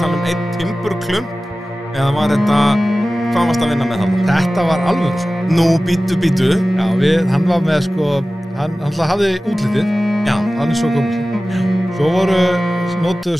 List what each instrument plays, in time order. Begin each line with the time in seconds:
Already playing: cello section A#2, cello F3
2.15 cello G#3
3.03 cello A#3
3.94 cello F#3
4.40 cello F3
5.41 cello F#3
5.50 cello F3
5.58 cello D#3
5.66 cello F3
5.75 cello F#3
9.45 cello A#3
9.53 cello section A#2, cello G#3
10.46 cello A#3
11.33 cello G#3
11.41 cello F#3
11.88 cello F3